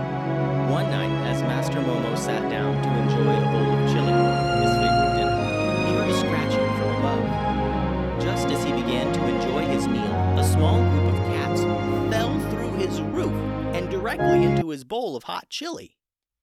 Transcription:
0.00 2.56 C#2 medium
0.00 2.55 C#3 medium
0.00 2.57 C#3 medium
0.00 0.73 E3 medium
0.00 0.76 F#3 medium
0.00 0.73 C#4 medium
0.00 1.63 E4 medium
0.00 0.77 F#4 medium
0.00 2.27 G#4 soft
0.00 0.73 F#5 medium
0.15 0.75 G#3 soft
0.45 1.35 E4 soft
0.73 2.53 E3 medium
0.73 1.44 E3 medium
0.73 1.65 G#3 soft
0.73 2.56 C#4 medium
0.73 1.46 E4 medium
0.73 1.42 E5 medium
1.06 3.88 C#4 soft
1.36 1.96 E4 soft
1.43 1.66 D#3 soft
1.43 1.66 D#4 medium
1.43 1.66 D#5 medium
1.65 2.11 E3 medium
1.65 3.51 G#3 medium
1.65 2.88 G#3 soft
1.65 2.13 E4 medium
1.65 2.55 E4 medium
1.65 2.11 E5 medium
1.97 2.61 E4 soft
2.11 2.57 F#3 medium
2.11 2.57 F#4 medium
2.11 2.57 F#5 medium
2.28 5.09 G#4 soft
2.56 4.46 C#2 medium
2.56 4.46 C#3 medium
2.56 5.43 C#3 medium
2.56 3.04 F3 medium
2.56 4.05 G#3 medium
2.56 3.53 C#4 medium
2.56 4.05 G#4 medium
2.56 4.04 G#5 medium
2.89 3.54 G#3 soft
3.04 3.54 D#3 medium
3.21 4.19 F4 soft
3.54 5.39 F3 medium
3.54 4.50 G#3 soft
3.54 4.04 G#3 medium
3.54 4.49 C#4 medium
3.54 4.50 F4 medium
3.89 5.43 C#4 soft
4.03 4.50 A#3 medium
4.03 5.21 F4 medium
4.03 5.37 F5 medium
4.03 5.39 F6 medium
4.21 4.79 F4 soft
4.49 5.39 A#1 medium
4.49 5.39 A#2 medium
4.49 4.93 G#3 medium
4.49 8.20 G#3 soft
4.49 5.38 C#4 medium
4.80 5.43 F4 medium
4.94 5.38 G#3 medium
5.10 8.20 G#4 medium
5.38 7.19 G#1 medium
5.38 7.19 G#2 medium
5.38 8.20 G#2 medium
5.38 6.30 F#3 medium
5.38 7.23 A#3 medium
5.38 6.29 C4 medium
5.38 6.05 D#4 medium
5.38 6.29 D#4 medium
5.38 6.09 D#5 medium
5.38 6.06 D#6 medium
5.69 6.29 D#3 soft
6.00 6.92 F#4 soft
6.06 6.30 C#4 medium
6.06 6.32 C#5 medium
6.06 6.31 C#6 medium
6.27 7.24 D#3 soft
6.27 7.21 G#3 medium
6.27 6.98 C4 medium
6.27 8.12 C4 medium
6.27 7.21 D#4 medium
6.27 7.01 C5 medium
6.27 6.99 C6 medium
6.62 8.20 C4 soft
6.93 7.54 F#4 soft
6.99 7.22 A#3 medium
6.99 7.23 A#4 medium
6.99 7.23 A#5 medium
7.21 8.16 C2 soft
7.21 8.16 C3 medium
7.21 8.21 D#3 soft
7.21 7.68 G#3 medium
7.21 7.70 G#3 medium
7.21 8.16 C4 medium
7.21 8.14 D#4 medium
7.21 7.69 G#4 medium
7.21 7.68 G#5 medium
7.55 8.20 F#4 soft
7.70 8.16 F#3 medium
7.87 10.76 A#4 soft
8.15 9.08 A#1 medium
8.15 9.07 A#2 medium
8.15 10.14 A#2 medium
8.15 8.81 F3 medium
8.15 10.05 F3 medium
8.15 9.08 A#3 medium
8.15 10.06 C#4 medium
8.15 9.08 C#4 medium
8.15 8.88 F4 medium
8.15 8.82 F5 medium
8.49 9.11 F3 soft
8.80 9.75 F4 soft
8.86 9.10 D#3 medium
8.86 9.09 D#4 medium
8.86 9.10 D#5 medium
9.08 10.06 G#1 medium
9.08 10.06 G#2 medium
9.08 9.83 F3 medium
9.08 11.16 F3 soft
9.08 10.07 A#3 medium
9.08 10.06 C#4 medium
9.08 9.84 F4 medium
9.08 9.84 F5 medium
9.44 10.43 C#4 soft
9.76 10.76 F4 soft
9.83 10.08 G#3 medium
9.83 10.10 G#4 medium
9.83 10.08 G#5 medium
10.07 11.09 F#1 medium
10.07 11.08 F#2 medium
10.07 11.15 F#2 soft
10.07 11.09 D#3 medium
10.07 10.59 F#3 soft
10.07 11.11 A#3 medium
10.07 11.08 C#4 soft
10.07 11.08 D#4 medium
10.07 10.60 F#4 soft
10.07 10.59 F#5 medium
10.44 12.47 C#4 soft
10.56 11.09 F3 medium
10.56 11.09 F4 medium
10.61 11.08 F5 medium
10.77 11.15 F4 soft
10.77 11.15 A#4 soft
11.09 13.15 G#1 soft
11.09 13.15 G#2 medium
11.09 13.15 G#2 soft
11.09 13.17 F3 medium
11.09 12.13 F3 medium
11.09 13.13 G#3 soft
11.09 13.12 C#4 medium
11.09 12.14 F4 medium
11.09 12.12 F5 medium
11.45 12.13 D#3 soft
11.81 12.81 D#4 soft
12.12 13.16 D#3 soft
12.12 13.21 D#3 soft
12.12 13.16 D#4 soft
12.12 13.16 D#5 medium
12.48 13.21 C#4 soft
12.83 13.85 D#4 soft
13.16 13.97 G#1 soft
13.16 13.96 G#2 soft
13.16 14.23 G#2 soft
13.16 13.98 D#3 soft
13.16 13.98 C4 soft
13.16 13.97 D#4 soft
13.51 14.23 C4 soft
13.86 14.23 D#4 soft
13.86 14.62 G#4 soft
14.18 14.62 C#2 medium
14.18 14.62 C#3 medium
14.18 14.35 G#3 medium
14.18 14.62 G#3 medium
14.18 14.62 C#4 medium
14.18 14.62 F4 medium
14.18 14.62 F5 medium
14.18 14.35 F5 medium
14.18 14.62 F5 medium
14.18 14.34 G#5 medium
14.44 14.62 C#4 soft

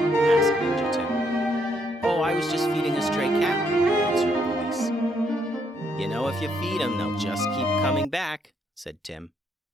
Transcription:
0.00 0.14 D#3 medium
0.00 0.13 F4 loud
0.00 0.11 G5 medium
0.14 0.60 D3 medium
0.14 0.39 A#4 loud
0.14 0.58 F5 medium
0.14 0.22 A#5 medium
0.36 0.62 G4 loud
0.36 0.44 G5 medium
0.59 1.10 C4 medium
0.59 0.85 F4 medium
0.59 0.82 F5 medium
0.59 1.04 G#5 medium
0.82 1.07 D#4 medium
0.82 1.09 D#5 medium
1.07 1.82 A#3 medium
1.07 1.77 G4 medium
1.07 1.52 D#5 soft
1.07 1.78 G5 medium
1.55 1.80 D5 soft
2.02 2.98 D#3 medium
2.02 2.11 A#4 medium
2.02 3.84 G5 medium
2.02 2.11 A#5 medium
2.25 2.49 G4 medium
2.25 2.51 G5 medium
2.50 2.95 F4 medium
2.50 2.97 F5 medium
2.95 3.46 G#3 medium
2.95 3.19 D#4 loud
2.95 3.21 D#5 medium
3.19 3.45 F4 medium
3.19 3.41 F5 medium
3.42 3.89 D#3 medium
3.42 3.66 G4 medium
3.42 3.65 G5 medium
3.65 3.90 F4 loud
3.65 3.73 F5 medium
3.88 4.82 C4 medium
3.88 4.11 G#4 loud
3.88 4.31 D#5 medium
3.88 4.12 G#5 medium
4.10 4.36 F4 medium
4.10 4.33 F5 medium
4.33 4.82 D#4 medium
4.33 4.78 D#5 medium
4.33 4.77 F5 medium
4.79 5.52 A#3 medium
4.79 5.24 A#3 medium
4.79 5.50 A#4 medium
4.79 5.25 D#5 soft
5.28 5.36 D4 soft
5.28 5.53 D5 soft
5.53 5.61 C4 soft
5.76 6.26 D#3 medium
5.76 6.25 G4 soft
5.76 6.43 A#5 medium
6.23 6.73 G2 soft
6.23 6.49 F4 soft
6.23 6.73 D5 medium
6.46 6.70 D#4 soft
6.46 7.36 C6 medium
6.71 7.61 G#2 medium
6.71 7.19 D#4 soft
6.71 7.15 C5 soft
7.16 7.40 D4 medium
7.16 7.62 F5 medium
7.38 7.63 C4 medium
7.38 7.46 D#6 medium
7.60 8.05 G2 medium
7.60 8.05 D#4 medium
7.60 8.05 D#5 medium
7.60 7.85 C6 medium
7.84 8.05 A#5 medium

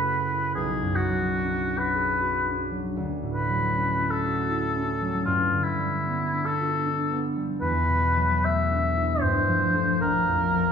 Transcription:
0.00 0.59 F#2 soft
0.00 0.60 C#3 soft
0.00 0.60 A3 soft
0.00 0.29 E4 soft
0.00 1.93 G#4 soft
0.00 0.59 A4 soft
0.00 0.53 B4 soft
0.00 0.60 C#5 soft
0.04 1.65 F#4 soft
0.30 0.59 E4 soft
0.55 3.00 B1 soft
0.55 0.97 G#4 soft
0.82 3.00 F#2 soft
0.95 1.80 F#4 soft
1.09 2.70 F#3 soft
1.37 2.45 D4 soft
1.66 2.18 F#4 soft
1.78 2.58 B4 soft
1.94 3.01 G#4 soft
2.20 4.23 F#4 soft
2.46 6.32 D4 soft
2.71 3.47 F#3 soft
2.97 5.29 D2 soft
3.23 5.29 A2 soft
3.34 4.12 B4 medium
3.49 5.00 F#3 soft
3.74 4.74 C#4 soft
3.99 4.49 E4 soft
4.11 5.25 A4 soft
4.25 5.29 F#4 soft
4.50 5.29 E4 soft
4.76 5.29 C#4 soft
5.01 5.29 F#3 soft
5.26 7.66 G2 soft
5.26 5.65 F4 soft
5.52 7.66 D3 soft
5.63 6.47 E4 soft
5.78 7.35 G3 soft
6.06 7.10 B3 soft
6.34 6.85 D4 soft
6.46 7.24 A4 soft
6.60 7.66 F4 soft
6.86 8.70 D4 soft
7.12 9.26 B3 soft
7.37 7.66 G3 soft
7.61 9.25 E2 soft
7.61 8.47 B4 medium
7.89 9.25 B2 soft
8.17 9.25 F#3 soft
8.44 10.04 A3 soft
8.44 9.23 E5 medium
8.71 9.72 D4 soft
8.96 9.25 E4 soft
9.21 10.04 G2 soft
9.21 10.00 C5 medium
9.47 10.52 F3 soft
9.73 10.04 D4 soft
9.73 10.05 A4 soft
10.00 10.71 A#1 soft
10.00 10.71 A#4 medium
10.27 10.71 F2 soft
10.53 10.71 F3 soft

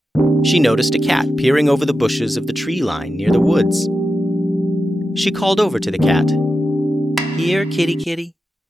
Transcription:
0.15 3.23 D#3 medium
0.15 3.24 A#3 medium
0.15 3.24 C4 medium
0.15 3.25 D4 medium
0.15 3.25 G4 medium
3.27 5.96 F3 medium
3.27 5.97 G3 medium
3.27 5.97 A#3 medium
3.27 5.98 D4 medium
3.31 5.98 G4 medium
5.99 8.04 D#3 medium
5.99 8.04 A#3 medium
5.99 8.04 C4 medium
5.99 8.04 D4 medium
5.99 8.04 G4 medium
7.18 finger snap loud

